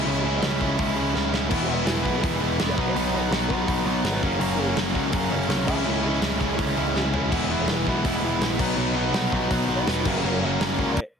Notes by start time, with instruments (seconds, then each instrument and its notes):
0.05 picked electric bass C#2, distorted electric guitar C#3 G#3 C#4 E4
0.25 distorted electric guitar C#3 G#3 C#4 E4
0.42 picked electric bass C#2, distorted electric guitar C#3 G#3 C#4 E4, snare, open hi-hat
0.61 picked electric bass C#2, distorted electric guitar C#3 G#3 C#4 E4, kick
0.78 picked electric bass C#2, distorted electric guitar C#3 G#3 C#4 E4, kick, open hi-hat
0.96 picked electric bass C#2, distorted electric guitar C#3 G#3 C#4 E4
1.14 picked electric bass C#2, distorted electric guitar C#3 G#3 C#4 E4, snare
1.32 distorted electric guitar C#3 G#3 C#4 E4, snare
1.49 picked electric bass E1, distorted electric guitar E3 G#3 B3 E4, kick, crash
1.68 distorted electric guitar E3 G#3 B3 E4
1.85 picked electric bass E1, distorted electric guitar E3 G#3 B3 E4, snare, open hi-hat
2.03 picked electric bass B1, distorted electric guitar E3 G#3 B3 E4, kick
2.22 picked electric bass E1, distorted electric guitar E3 G#3 B3 E4, kick, open hi-hat
2.40 picked electric bass E1, distorted electric guitar E3 G#3 B3 E4
2.58 picked electric bass E1, distorted electric guitar E3 G#3 B3 E4, snare, open hi-hat
2.77 picked electric bass B1, distorted electric guitar B2 F#3 B3 D#4, kick
2.95 picked electric bass B1, distorted electric guitar B2 F#3 B3 D#4, open hi-hat
3.15 distorted electric guitar B2 F#3 B3 D#4
3.31 picked electric bass B1, distorted electric guitar B2 F#3 B3 D#4, snare, open hi-hat
3.50 picked electric bass B1, distorted electric guitar B2 F#3 B3 D#4, kick
3.68 picked electric bass B1, distorted electric guitar B2 F#3 B3 D#4, kick, open hi-hat
3.85 picked electric bass B1, distorted electric guitar B2 F#3 B3 D#4
4.04 picked electric bass G#1, distorted electric guitar B2 F#3 B3 D#4, snare, open hi-hat
4.22 picked electric bass F#1, distorted electric guitar F#2 C#3 F#3 A#3 C#4, kick
4.39 picked electric bass F#1, distorted electric guitar F#2 C#3 F#3 A#3 C#4, open hi-hat
4.58 distorted electric guitar F#2 C#3 F#3 A#3 C#4
4.76 picked electric bass F#1, distorted electric guitar F#2 C#3 F#3 A#3 C#4, snare, open hi-hat
4.93 picked electric bass C#2, distorted electric guitar F#2 C#3 F#3 A#3 C#4, kick
5.11 picked electric bass F#1, distorted electric guitar F#2 C#3 F#3 A#3 C#4, kick, open hi-hat
5.29 picked electric bass F#1, distorted electric guitar F#2 C#3 F#3 A#3 C#4
5.48 picked electric bass C2, distorted electric guitar F#2 C#3 F#3 A#3 C#4, snare, open hi-hat
5.67 picked electric bass C#2, distorted electric guitar C#3 G#3 C#4 E4, kick, crash
5.85 picked electric bass C#2, distorted electric guitar C#3 G#3 C#4 E4
6.02 distorted electric guitar C#3 G#3 C#4 E4
6.21 picked electric bass C#2, distorted electric guitar C#3 G#3 C#4 E4, snare, open hi-hat
6.39 picked electric bass C#2, distorted electric guitar C#3 G#3 C#4 E4, kick
6.58 picked electric bass C#2, distorted electric guitar C#3 G#3 C#4 E4, kick, open hi-hat
6.76 picked electric bass C#2, distorted electric guitar C#3 G#3 C#4 E4
6.94 picked electric bass C#2, distorted electric guitar C#3 G#3 C#4 E4, snare
7.13 distorted electric guitar C#3 G#3 C#4 E4, floor tom
7.31 picked electric bass E1, distorted electric guitar E3 G#3 B3 E4, kick, crash
7.51 distorted electric guitar E3 G#3 B3 E4
7.67 picked electric bass E1, distorted electric guitar E3 G#3 B3 E4, snare, open hi-hat
7.86 picked electric bass B1, distorted electric guitar E3 G#3 B3 E4, kick
8.04 picked electric bass E1, distorted electric guitar E3 G#3 B3 E4, kick, open hi-hat
8.22 picked electric bass E1, distorted electric guitar E3 G#3 B3 E4
8.39 picked electric bass A#1, distorted electric guitar E3 G#3 B3 E4, snare, open hi-hat
8.59 picked electric bass B1, distorted electric guitar B2 F#3 B3 D#4, kick, crash
8.76 picked electric bass B1, distorted electric guitar B2 F#3 B3 D#4
8.95 distorted electric guitar B2 F#3 B3 D#4
9.13 picked electric bass B1, distorted electric guitar B2 F#3 B3 D#4, snare, open hi-hat
9.32 picked electric bass B1, distorted electric guitar B2 F#3 B3 D#4, kick
9.51 picked electric bass B1, distorted electric guitar B2 F#3 B3 D#4, kick, open hi-hat
9.69 picked electric bass B1, distorted electric guitar B2 F#3 B3 D#4
9.86 picked electric bass E1, distorted electric guitar B2 F#3 B3 D#4, snare, open hi-hat
10.05 picked electric bass F#1, distorted electric guitar F#2 C#3 F#3 A#3 C#4, kick, crash
10.23 picked electric bass F#1, distorted electric guitar F#2 C#3 F#3 A#3 C#4
10.44 distorted electric guitar F#2 C#3 F#3 A#3 C#4
10.60 picked electric bass F#1, distorted electric guitar F#2 C#3 F#3 A#3 C#4, snare, open hi-hat
10.78 picked electric bass C#2, distorted electric guitar F#2 C#3 F#3 A#3 C#4, kick
10.96 picked electric bass F#1, distorted electric guitar F#2 C#3 F#3 A#3, kick, open hi-hat